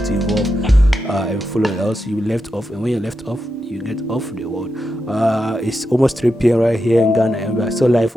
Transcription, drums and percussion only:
0.21 closed hi-hat
0.29 closed hi-hat
0.37 closed hi-hat
0.45 closed hi-hat
0.69 kick, closed hi-hat
0.93 finger snap, closed hi-hat
1.41 closed hi-hat
1.65 cross-stick

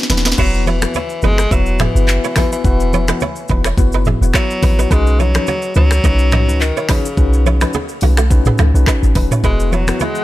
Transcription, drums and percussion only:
0.03 snare
0.10 snare, high conga, low conga, shaker
0.17 snare
0.25 snare, shaker
0.32 snare
0.38 kick, crash, shaker
0.54 shaker
0.67 high conga, shaker
0.82 finger snap, cross-stick, high conga, shaker
0.94 low conga, shaker
1.09 shaker
1.22 high conga, low conga, shaker
1.38 finger snap, cross-stick, shaker
1.51 kick, low conga, shaker
1.66 shaker
1.79 finger snap, cross-stick, mid tom, high conga, shaker
1.96 shaker
2.08 clap, shaker
2.24 shaker
2.36 finger snap, kick, cross-stick, open hi-hat, high conga, low conga, shaker
2.52 shaker
2.64 kick, shaker
2.80 shaker
2.93 high conga, shaker
3.08 finger snap, cross-stick, high conga, shaker
3.20 low conga, shaker
3.36 shaker
3.48 kick, high conga, low conga, shaker
3.64 finger snap, cross-stick, shaker
3.78 kick, low conga, shaker
3.92 shaker
4.05 mid tom, high conga, shaker
4.23 shaker
4.34 finger snap, kick, cross-stick, clap, shaker
4.51 shaker
4.63 kick, open hi-hat, high conga, low conga, shaker
4.79 shaker
4.91 kick, shaker
5.07 shaker
5.20 high conga, shaker
5.35 finger snap, cross-stick, high conga, shaker
5.47 low conga, shaker
5.62 shaker
5.74 high conga, low conga, shaker
5.91 finger snap, cross-stick, shaker
6.04 kick, low conga, shaker
6.19 shaker
6.31 finger snap, cross-stick, mid tom, high conga, shaker
6.49 shaker
6.61 clap, shaker
6.77 shaker
6.89 finger snap, kick, cross-stick, open hi-hat, high conga, low conga, shaker
7.05 shaker
7.17 kick, shaker
7.33 shaker
7.46 high conga, shaker
7.61 finger snap, cross-stick, high conga, shaker
7.73 low conga, shaker
7.89 shaker
8.01 open hi-hat, high conga, low conga, shaker
8.17 finger snap, cross-stick, shaker
8.30 kick, low conga, shaker
8.45 mid tom, shaker
8.58 finger snap, cross-stick, high conga, shaker
8.75 shaker
8.86 finger snap, kick, cross-stick, clap, shaker
9.03 shaker
9.15 kick, open hi-hat, high conga, low conga, shaker
9.31 mid tom, shaker
9.44 kick, shaker
9.60 shaker
9.72 high conga, shaker
9.87 finger snap, cross-stick, high conga, shaker
10.00 low conga, shaker
10.15 shaker

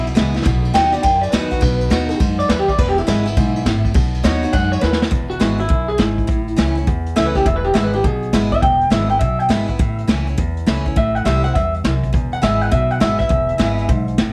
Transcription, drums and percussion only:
0.07 ride
0.17 snare, ride
0.36 snare
0.42 kick, snare, ride
0.65 ride
0.75 snare, ride
0.93 ride
1.04 kick, ride
1.23 ride
1.33 snare, ride
1.52 kick, ride
1.62 kick, ride
1.81 ride
1.91 snare, ride
2.10 snare, ride
2.20 kick, ride
2.39 ride
2.50 snare, ride
2.68 kick, ride
2.79 kick, ride
2.98 ride
3.08 snare, ride
3.27 ride
3.37 kick, ride
3.56 ride
3.66 snare, ride
3.85 kick, ride
3.95 kick, ride
4.14 ride
4.25 snare, ride
4.43 ride
4.53 kick, ride
4.72 ride
4.83 snare
4.93 snare
5.02 snare
5.12 kick, closed hi-hat
5.31 closed hi-hat
5.41 snare, closed hi-hat
5.60 closed hi-hat
5.70 kick, closed hi-hat
5.89 closed hi-hat
5.99 snare, closed hi-hat
6.18 kick, closed hi-hat
6.29 kick, closed hi-hat
6.48 closed hi-hat
6.58 snare, closed hi-hat
6.77 closed hi-hat
6.87 kick, closed hi-hat
7.06 closed hi-hat
7.17 snare, closed hi-hat
7.35 kick, snare, closed hi-hat
7.46 kick, closed hi-hat
7.64 closed hi-hat
7.75 snare, closed hi-hat
7.94 closed hi-hat
8.04 kick, closed hi-hat
8.23 closed hi-hat
8.33 snare, closed hi-hat
8.52 kick, closed hi-hat
8.62 kick, closed hi-hat
8.81 closed hi-hat
8.92 snare, closed hi-hat
9.10 closed hi-hat
9.21 kick, closed hi-hat
9.40 closed hi-hat
9.50 snare, closed hi-hat
9.69 kick, closed hi-hat
9.80 kick, closed hi-hat
9.99 closed hi-hat
10.09 snare, closed hi-hat
10.28 closed hi-hat
10.38 kick, closed hi-hat
10.57 closed hi-hat
10.67 snare, closed hi-hat
10.86 kick, closed hi-hat
10.97 kick, closed hi-hat
11.16 closed hi-hat
11.26 snare, closed hi-hat
11.45 closed hi-hat
11.55 kick, closed hi-hat
11.74 closed hi-hat
11.85 snare, closed hi-hat
12.03 kick, closed hi-hat
12.14 kick, closed hi-hat
12.33 closed hi-hat
12.43 snare, closed hi-hat
12.62 closed hi-hat
12.72 kick, closed hi-hat
12.91 closed hi-hat
13.01 snare, closed hi-hat
13.20 kick, snare, closed hi-hat
13.30 kick, closed hi-hat
13.49 closed hi-hat
13.60 snare, closed hi-hat
13.78 closed hi-hat
13.89 kick, closed hi-hat
14.08 closed hi-hat
14.18 snare, closed hi-hat

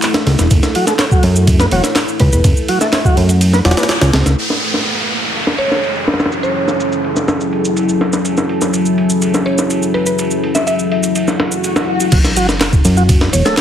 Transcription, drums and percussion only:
0.02 clap, ride, shaker
0.14 snare, shaker
0.27 snare, ride
0.39 snare, shaker
0.51 kick, ride, shaker
0.63 snare, shaker
0.75 ride
0.87 snare, shaker
0.99 snare, clap, ride, shaker
1.11 kick, shaker
1.23 ride
1.36 shaker
1.47 kick, ride, shaker
1.60 snare, shaker
1.71 ride
1.84 snare, shaker
1.95 snare, clap, ride, shaker
2.08 shaker
2.20 kick, ride
2.33 shaker
2.44 kick, ride, shaker
2.57 shaker
2.68 ride
2.81 snare, shaker
2.93 snare, clap, ride, shaker
3.05 kick, shaker
3.17 ride
3.29 ride, shaker
3.41 ride, shaker
3.53 snare, shaker
3.65 snare, ride
3.71 snare, ride
3.77 snare, ride, shaker
3.83 snare, ride
3.89 snare, clap, ride, shaker
4.01 snare, ride, shaker
4.13 snare, ride
4.26 snare, shaker
4.38 ride, shaker
4.50 snare
4.62 ride
4.74 snare
4.86 ride
5.11 ride
5.23 shaker
5.35 ride, shaker
5.47 snare, shaker
5.59 ride
5.71 snare, shaker
5.83 ride, shaker
5.96 shaker
6.08 snare, ride
6.14 snare, ride
6.20 snare, ride, shaker
6.26 snare, ride
6.31 ride, shaker
6.44 shaker
6.56 ride
6.68 snare, shaker
6.80 ride, shaker
6.92 shaker
7.04 ride
7.16 snare, shaker
7.28 snare, ride, shaker
7.41 shaker
7.53 ride
7.65 shaker
7.77 ride, shaker
7.89 shaker
8.01 snare, ride
8.13 snare, shaker
8.25 ride, shaker
8.37 snare, shaker
8.49 ride
8.61 snare, shaker
8.74 ride, shaker
8.86 shaker
8.98 ride
9.10 shaker
9.22 ride, shaker
9.34 snare, shaker
9.47 ride
9.58 snare, shaker
9.70 ride, shaker
9.82 shaker
9.95 ride
10.06 shaker
10.19 ride, shaker
10.31 shaker
10.44 ride
10.55 snare, shaker
10.67 ride, shaker
10.79 shaker
10.92 ride
11.03 ride, shaker
11.15 ride, shaker
11.28 snare, shaker
11.40 snare, ride
11.52 shaker
11.64 ride, shaker
11.76 snare, ride, shaker
12.00 ride, shaker
12.12 kick, crash, ride, shaker
12.24 snare, shaker
12.37 ride, shaker
12.49 snare, shaker
12.61 snare, clap, ride, shaker
12.73 kick, shaker
12.85 ride, shaker
12.97 shaker
13.09 kick, ride, shaker
13.21 snare
13.33 ride, shaker
13.45 snare, shaker

